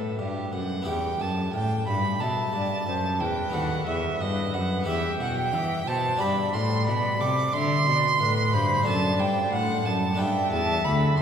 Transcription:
Already playing: harpsichord A2 E4 G4, cello A2, violin A4, flute E5
0.19 harpsichord G2, cello G2, violin G4
0.53 harpsichord F#2, cello F#2, violin F#5
0.82 harpsichord B3 E4 G4
0.87 harpsichord E2, cello E2, violin G5
1.20 harpsichord F#2, cello F#2, violin A5
1.54 harpsichord A2, cello A2, violin G5
1.87 harpsichord G2, cello G2, violin B5
2.20 cello B2, harpsichord B2, flute E5, violin A5
2.53 harpsichord G2, cello G2, flute D5
2.86 harpsichord F#2, cello F#2, flute C5
3.20 harpsichord E2, cello E2, flute B4, violin G5
3.50 harpsichord B3 F#4 A4, violin F#5
3.54 cello D#2, harpsichord D#2
3.87 harpsichord E2, cello E2, violin E5
4.20 cello G2, harpsichord G2, flute B4, violin D#5
4.54 harpsichord F#2, cello F#2, violin F#5
4.83 harpsichord B3 E4 G4
4.87 cello E2, harpsichord E2, violin E5, flute G5
5.20 cello B2, harpsichord B2, violin F#5
5.37 violin G5
5.53 harpsichord E3, cello E3, flute E5
5.87 harpsichord B2, cello B2, flute C5, violin A5
6.16 harpsichord B3 D4 G4, flute D5
6.20 harpsichord G2, cello G2, violin B5
6.54 harpsichord A2, cello A2, violin C6
6.87 harpsichord B2, cello B2, violin B5
7.20 cello C3, harpsichord C3, violin D6
7.53 harpsichord D3, cello D3, flute E5, violin C6
7.86 harpsichord B2, cello B2, flute D5
8.20 harpsichord A2, cello A2, flute B4
8.53 cello G2, harpsichord G2, flute C5, violin B5
8.82 harpsichord C4 D4 A4
8.86 cello F#2, harpsichord F#2, flute D5, violin A5
9.19 cello G2, harpsichord G2, violin G5
9.52 cello A2, harpsichord A2, violin F#5
9.85 harpsichord F#2, cello F#2, violin A5
10.14 harpsichord B3 D4 B4, violin G5
10.19 cello G2, harpsichord G2, flute E5
10.52 cello E2, harpsichord E2, violin A5
10.85 harpsichord D2, cello D2, violin B5
11.18 cello F#2, harpsichord F#2, violin C6

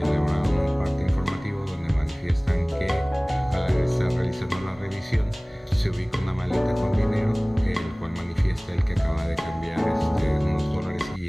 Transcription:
0.02 fingered electric bass D2, felt piano D3 A3 E4, closed hi-hat, shaker
0.06 felt piano F#4 D5
0.27 closed hi-hat, shaker
0.44 fingered electric bass C#2, felt piano C#3 B3 E4, kick, closed hi-hat, shaker
0.49 felt piano G#4 C5
0.57 felt piano C#5
0.67 closed hi-hat
0.85 closed hi-hat, shaker
1.08 kick, closed hi-hat
1.26 cross-stick, closed hi-hat, shaker
1.67 closed hi-hat, shaker
1.89 fingered electric bass C#2, kick, closed hi-hat
2.07 closed hi-hat, shaker
2.29 kick, closed hi-hat
2.47 fingered electric bass E2, felt piano G#4 C#5, kick, closed hi-hat, shaker
2.69 fingered electric bass C#2, felt piano B4 E5, closed hi-hat, shaker
2.88 fingered electric bass C#2, felt piano C#5 F#5, cross-stick, closed hi-hat, shaker
3.12 felt piano C#5 G#5, closed hi-hat
3.28 fingered electric bass C2, felt piano C#5 F#5, closed hi-hat, shaker
3.51 felt piano B4 E5, closed hi-hat, shaker
3.68 fingered electric bass B1, felt piano B2 F#3 D4, kick, closed hi-hat, shaker
3.72 felt piano A4 C#5
3.92 closed hi-hat
4.09 closed hi-hat, shaker
4.33 closed hi-hat
4.50 cross-stick, closed hi-hat, shaker
4.91 closed hi-hat, shaker
5.13 fingered electric bass G#1, kick, closed hi-hat
5.32 closed hi-hat, shaker
5.55 muted fingered electric bass stroke
5.71 fingered electric bass A1, kick, closed hi-hat, shaker
5.93 closed hi-hat, shaker
6.13 fingered electric bass B1, cross-stick, closed hi-hat, shaker
6.39 closed hi-hat
6.50 fingered electric bass A#1, felt piano F#3 B3 D4, closed hi-hat, shaker
6.55 felt piano A4 D5
6.76 closed hi-hat, shaker
6.92 fingered electric bass A1, felt piano A2 A3 B3, kick, closed hi-hat, shaker
6.97 felt piano G#4 C#5
7.16 closed hi-hat
7.34 closed hi-hat, shaker
7.57 kick, closed hi-hat
7.75 cross-stick, closed hi-hat, shaker
8.16 closed hi-hat, shaker
8.38 fingered electric bass A1, kick, closed hi-hat
8.56 closed hi-hat, shaker
8.78 muted fingered electric bass stroke, kick
8.96 fingered electric bass C#2, felt piano E5, kick, closed hi-hat, shaker
9.17 closed hi-hat, shaker
9.37 felt piano G#5, cross-stick, closed hi-hat, shaker
9.63 closed hi-hat
9.76 felt piano A2 A3 B3 A5, closed hi-hat, shaker
9.81 felt piano G#3 C#5
10.00 fingered electric bass D#2, closed hi-hat, shaker
10.16 fingered electric bass D2, felt piano D3 A3 E4, kick, closed hi-hat, shaker
10.20 felt piano F#4 C#5
10.40 closed hi-hat
10.58 closed hi-hat, shaker
10.82 closed hi-hat
10.99 cross-stick, closed hi-hat, shaker

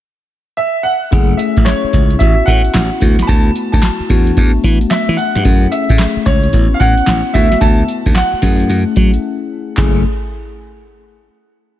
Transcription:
0.57 grand piano E5
0.83 grand piano F#5
1.11 slap bass F#1, tine electric piano A3 C#4 E4 G#4, kick, closed hi-hat
1.37 grand piano E5, closed hi-hat, tambourine
1.57 slap bass A1, kick, closed hi-hat
1.65 grand piano C#5, snare, clap, closed hi-hat, tambourine
1.84 muted slap bass stroke
1.93 slap bass C#2, kick, closed hi-hat, tambourine
2.10 closed hi-hat
2.19 slap bass A1, tine electric piano B3 C#4 E4 F#4, grand piano E5, kick, closed hi-hat, tambourine
2.46 slap bass A2, grand piano F#5, kick, closed hi-hat, tambourine
2.64 closed hi-hat
2.74 slap bass A1, snare, clap, closed hi-hat, tambourine
3.00 slap bass D2, tine electric piano A3 B3 E4 F#4, kick, closed hi-hat, tambourine
3.19 grand piano B5, snare, closed hi-hat
3.27 slap bass D2, grand piano A5, kick, closed hi-hat
3.55 closed hi-hat, tambourine
3.72 slap bass D2, grand piano A5, kick, closed hi-hat
3.82 snare, clap, closed hi-hat, tambourine
4.00 muted slap bass stroke
4.09 slap bass E2, tine electric piano A3 B3 D4 F#4, kick, closed hi-hat, tambourine
4.27 closed hi-hat
4.37 slap bass E2, kick, closed hi-hat, tambourine
4.64 slap bass E3, kick, closed hi-hat, tambourine
4.81 closed hi-hat
4.90 grand piano E5, snare, clap, closed hi-hat, tambourine
5.09 slap bass E3
5.17 grand piano F#5, closed hi-hat, tambourine
5.35 slap bass G2, snare, closed hi-hat
5.44 slap bass F#2, tine electric piano A3 C#4 E4 G#4, kick, closed hi-hat
5.72 grand piano E5, closed hi-hat, tambourine
5.89 slap bass A2, kick, closed hi-hat
5.99 snare, clap, closed hi-hat, tambourine
6.16 muted slap bass stroke
6.26 slap bass C#2, grand piano C#5, kick, closed hi-hat, tambourine
6.43 closed hi-hat
6.53 slap bass A1, tine electric piano B3 C#4 E4 F#4, kick, closed hi-hat, tambourine
6.74 grand piano F5
6.80 slap bass A2, grand piano F#5, kick, closed hi-hat, tambourine
6.97 closed hi-hat
7.07 slap bass A1, snare, clap, closed hi-hat, tambourine
7.33 slap bass D2, tine electric piano A3 B3 E4 F#4, grand piano E5, kick, closed hi-hat, tambourine
7.52 snare, closed hi-hat
7.61 slap bass D2, grand piano A5, kick, closed hi-hat
7.88 closed hi-hat, tambourine
8.06 slap bass D2, kick, closed hi-hat
8.15 grand piano F#5, snare, clap, closed hi-hat, tambourine
8.33 muted slap bass stroke
8.41 slap bass F#2, tine electric piano A3 C#4 E4 G#4, kick, snare, open hi-hat, tambourine
8.60 closed hi-hat
8.69 slap bass F#2, closed hi-hat, tambourine
8.96 slap bass F#3, kick, closed hi-hat, tambourine
9.14 closed hi-hat
9.77 slap bass F#1, tine electric piano A3 C#4 E4 G#4, kick, clap

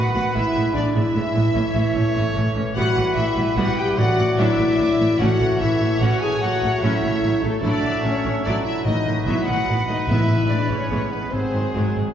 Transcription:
Already playing: trombone section D#3 B3, french horn section F#4, clarinet F#4, trumpet B4, violin section F#5, flute section F#5
0.13 double bass section A1, cello section A2, viola section F#3 B3, french horn section F#4, clarinet F#4, violin section F#5, flute section F#5
0.34 double bass section A1, cello section A2, trombone section E3 G#3, viola section G#3 B3, french horn section E4, clarinet E4, violin section E5, flute section E5
0.54 double bass section A1, cello section A2, viola section G#3 B3
0.73 double bass section A1, cello section A2, viola section G#3 B3, clarinet D4, french horn section D4, violin section D5, flute section D5
0.94 double bass section A1, cello section A2, viola section G#3 B3, clarinet E4, french horn section E4, violin section E5, flute section E5
1.14 double bass section A1, cello section A2, viola section G#3 B3
1.34 double bass section A1, cello section A2, viola section G#3 B3
1.54 double bass section A1, cello section A2, viola section A3 C#4, trombone section A3, trumpet C#5
1.74 double bass section A1, cello section A2, viola section A3 C#4
1.95 double bass section A1, cello section A2, viola section A3 C#4
2.16 double bass section A1, cello section A2, viola section A3 C#4
2.35 double bass section A1, cello section A2, viola section A3 C#4
2.56 double bass section A1, cello section A2, viola section A3 C#4
2.75 double bass section A1, cello section A2, viola section G3 B3, trombone section G3, clarinet F#4, french horn section F#4, trumpet B4, violin section F#5, flute section F#5
2.96 double bass section A1, cello section A2, viola section E3 G3
3.16 double bass section A1, cello section A2, viola section E3, clarinet E4, french horn section E4, violin section E5, flute section E5
3.36 double bass section A1, cello section A2, viola section E3 G3
3.57 double bass section A1, cello section A2, viola section G3 B3, clarinet F#4, french horn section F#4, violin section F#5, flute section F#5
3.77 french horn section G4, clarinet G4, flute section G5, violin section G5
3.97 double bass section A1, timpani A2, cello section A2, viola section D3 F#3, trombone section F#3, french horn section F#4, clarinet F#4, trumpet D5, violin section F#5, flute section F#5
4.18 double bass section A1, cello section A2, viola section E3 A3
4.38 double bass section A1, cello section A2, viola section F#3 D4, clarinet E4, french horn section E4, violin section E5, flute section E5
4.58 double bass section A1, cello section A2, viola section E3 A3
4.78 double bass section A1, cello section A2, viola section D3 F#3
4.99 double bass section A1, cello section A2, viola section E3 A3
5.19 double bass section A1, timpani A2, cello section A2, trombone section E3 A3, viola section A3 C#4, french horn section F#4, clarinet F#4, trumpet C#5, violin section F#5, flute section F#5
5.40 double bass section A1, cello section A2, viola section E3 A3
5.59 double bass section A1, cello section A2, viola section C#3 E3, french horn section E4, clarinet E4, violin section E5, flute section E5
5.81 double bass section A1, cello section A2, viola section E3 A3
6.00 double bass section A1, cello section A2, viola section A3 C#4, french horn section F#4, clarinet F#4, violin section F#5, flute section F#5
6.21 french horn section G#4, clarinet G#4, violin section G#5, flute section G#5
6.41 double bass section A1, cello section A2, viola section C#3 F#3, trombone section F#3, french horn section F#4, clarinet F#4, violin section F#5, flute section F#5
6.62 double bass section A1, cello section A2, viola section C#3 A3
6.81 double bass section A1, cello section A2, viola section F#3 C#4, french horn section E4, clarinet E4, violin section E5, flute section E5
7.02 double bass section A1, cello section A2, viola section C#3 A3
7.22 double bass section A1, cello section A2, viola section C#3 F#3
7.42 double bass section A1, cello section A2, viola section C#3 A3, french horn section A3, clarinet A3, violin section A4, flute section A4
7.63 double bass section A1, cello section A2, viola section F#3 E4, french horn section D4, clarinet D4, violin section D5, flute section D5, trumpet E5
7.84 double bass section A1, cello section A2, viola section E3 D4
8.02 double bass section A1, cello section A2, viola section D3 A3, french horn section C#4, clarinet C#4, violin section C#5, flute section C#5
8.25 double bass section A1, cello section A2, viola section E3 D4
8.44 double bass section A1, cello section A2, viola section F#3 E4, french horn section D4, clarinet D4, violin section D5, flute section D5
8.64 french horn section E4, clarinet E4, violin section E5, flute section E5
8.84 double bass section A1, timpani A2, cello section A2, viola section D#3, trombone section B3, french horn section D#4, clarinet D#4, trumpet B4, violin section D#5, flute section D#5
9.06 double bass section A1, cello section A2, viola section D#3 F#3
9.26 double bass section A1, cello section A2, viola section F#3 B3, french horn section E4, clarinet E4, violin section E5, flute section E5
9.46 double bass section A1, cello section A2, viola section D#3 F#3, french horn section F#4, clarinet F#4, violin section F#5, flute section F#5
9.67 double bass section A1, cello section A2, viola section D#3
9.87 double bass section A1, cello section A2, viola section D#3 F#3, french horn section D#4, clarinet D#4, violin section D#5, flute section D#5
10.07 double bass section A1, timpani A2, cello section A2, trombone section E3 G#3, viola section G#3 B3, french horn section E4, clarinet E4, violin section E5, flute section E5
10.28 double bass section A1, cello section A2, viola section E3 G#3
10.48 double bass section A1, cello section A2, viola section E3, clarinet D4, french horn section D4, violin section D5, flute section D5
10.69 double bass section A1, cello section A2, viola section E3 G#3, french horn section C#4, clarinet C#4, violin section C#5, flute section C#5
10.90 double bass section A1, cello section A2, viola section G#3 B3
11.11 french horn section B3, clarinet B3, violin section B4, flute section B4
11.31 double bass section G#1, cello section G#2, viola section C3 D#3, trombone section D#3 F#3, french horn section C4, clarinet C4, trumpet G#4, violin section C5, flute section C5
11.53 double bass section G#1, cello section G#2, viola section D#3 F#3
11.74 double bass section G#1, cello section G#2, viola section F#3 G#3
11.94 double bass section G#1, cello section G#2, viola section D#3 F#3

